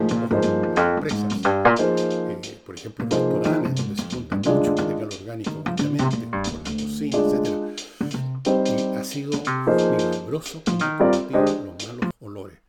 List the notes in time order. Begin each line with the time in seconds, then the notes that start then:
0.09 A#2, closed hi-hat
0.31 G#2 F3 A#3 D#4 G#4 C5
0.42 G2, closed hi-hat
0.63 D#2
0.76 F2, closed hi-hat
0.97 G2
1.09 G#2, closed hi-hat
1.30 F#2, closed hi-hat
1.43 G2, closed hi-hat
1.65 A#2
1.76 F3 A#3 D#4 G#4 C5, closed hi-hat
1.97 closed hi-hat
2.10 closed hi-hat
2.43 closed hi-hat
2.77 closed hi-hat
3.00 A#2
3.11 C3 F3 A#3 D#4 G#4 C5, closed hi-hat
3.32 D3
3.44 D#3, closed hi-hat
3.65 C3
3.77 G#2, closed hi-hat
3.97 F2, closed hi-hat
4.10 D#2, closed hi-hat
4.32 G2
4.43 C3 G#3 D4 F4 G#4 D5, closed hi-hat
4.57 D#3
4.67 D3
4.77 D#3, closed hi-hat
5.11 closed hi-hat
5.44 D#3, closed hi-hat
5.66 F3
5.77 D3, closed hi-hat
5.99 C3, closed hi-hat
6.11 A#2, closed hi-hat
6.32 G2
6.44 D#2, closed hi-hat
6.65 D2, closed hi-hat
6.78 closed hi-hat
7.12 G#3 D4 F4 G#4 D5, closed hi-hat
7.45 closed hi-hat
7.78 closed hi-hat
8.01 D3
8.11 C3, closed hi-hat
8.45 G3 C4 D#4 G4 C5, closed hi-hat
8.65 closed hi-hat
8.78 closed hi-hat
9.11 closed hi-hat
9.32 D3, closed hi-hat
9.45 C3, closed hi-hat
9.67 F3 A#3 D#4 G#4 C5
9.78 closed hi-hat
9.99 closed hi-hat
10.12 closed hi-hat
10.46 closed hi-hat
10.66 F3, closed hi-hat
10.79 D#3, closed hi-hat
10.99 G3 C4 F4 A#4 D5
11.13 closed hi-hat
11.33 G#3 D4 G4 C5 D#5
11.47 closed hi-hat
11.80 closed hi-hat
12.02 F3